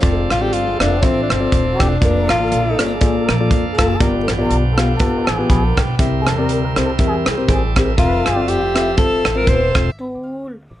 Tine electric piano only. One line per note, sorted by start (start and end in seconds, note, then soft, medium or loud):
0.00 0.29 C4 medium
0.00 0.29 F4 medium
0.00 0.29 A4 medium
0.00 0.29 D5 medium
0.00 0.28 F5 medium
0.41 0.65 C4 medium
0.41 0.65 F4 medium
0.41 0.65 A4 medium
0.41 0.65 D5 medium
0.80 0.94 C4 medium
0.80 0.94 F4 soft
0.80 0.94 A4 medium
0.80 0.94 E5 medium
1.02 1.29 C4 medium
1.02 1.29 F4 medium
1.02 1.29 A4 medium
1.02 1.29 E5 medium
1.40 1.64 C4 medium
1.40 1.64 F4 medium
1.40 1.64 A4 medium
1.40 1.64 D5 medium
1.79 1.94 C4 medium
1.79 1.93 F4 medium
1.79 1.94 A4 medium
1.79 1.94 D5 medium
2.01 2.28 A#3 medium
2.01 2.28 F4 medium
2.01 2.28 A4 medium
2.01 2.28 D5 medium
2.40 2.64 A#3 medium
2.40 2.64 F4 medium
2.40 2.64 A4 medium
2.40 2.64 D5 medium
2.79 2.93 A#3 medium
2.79 2.93 F4 medium
2.79 2.93 A4 medium
2.79 2.93 D5 medium
3.01 3.28 A#3 medium
3.01 3.28 F4 medium
3.01 3.28 A4 medium
3.01 3.27 D5 medium
3.40 3.64 A#3 medium
3.40 3.64 F4 medium
3.40 3.64 A4 medium
3.40 3.64 D5 medium
3.78 3.93 A#3 medium
3.78 3.93 F4 medium
3.78 3.93 A4 medium
3.78 3.93 F5 medium
4.00 4.74 G2 medium
4.00 4.27 B3 medium
4.00 4.27 F4 medium
4.00 4.27 G4 medium
4.00 4.27 D5 medium
4.38 4.63 B3 medium
4.38 4.63 F4 medium
4.38 4.62 G4 medium
4.38 4.63 D5 medium
4.77 4.92 B3 medium
4.77 4.92 F4 medium
4.77 4.92 G4 medium
4.77 4.92 F5 medium
5.00 5.26 B3 medium
5.00 5.27 F4 medium
5.00 5.27 G4 medium
5.00 5.26 B4 medium
5.39 5.62 B3 medium
5.39 5.63 F4 medium
5.39 5.62 G4 medium
5.39 5.62 B4 medium
5.50 5.76 B5 medium
5.78 6.25 G5 medium
6.00 6.73 C3 medium
6.00 6.26 C4 medium
6.00 6.26 G4 medium
6.00 6.26 A#4 medium
6.00 6.26 E5 medium
6.38 6.62 C4 medium
6.38 6.62 G4 medium
6.38 6.62 A#4 medium
6.38 6.62 D5 medium
6.77 6.91 C4 medium
6.77 6.91 G4 medium
6.77 6.91 A#4 medium
6.77 6.91 C5 medium
6.99 7.25 C4 medium
6.99 7.25 G4 medium
6.99 7.25 A#4 medium
6.99 7.25 E5 medium
7.38 7.61 C4 medium
7.38 7.61 G4 medium
7.38 7.61 A#4 medium
7.38 7.61 C5 medium
7.76 7.90 C4 medium
7.76 7.90 G4 medium
7.76 7.90 A#4 medium
7.76 7.90 C5 medium
7.98 8.24 C4 medium
7.98 8.24 F4 medium
7.98 8.24 A4 medium
7.98 8.24 E5 medium
8.36 8.60 C4 medium
8.36 8.60 F4 medium
8.36 8.60 A4 medium
8.36 8.60 D5 medium
8.75 8.89 C4 medium
8.75 8.89 F4 medium
8.75 8.89 A4 medium
8.75 8.89 E5 medium
8.97 9.24 C4 medium
8.97 9.24 F4 medium
8.97 9.24 A4 medium
8.97 9.24 C5 medium
9.35 9.59 C4 medium
9.35 9.59 F4 medium
9.35 9.59 A4 medium
9.35 9.59 C5 medium
9.75 9.89 C4 medium
9.75 9.89 F4 medium
9.75 9.89 A4 medium
9.75 9.89 C5 medium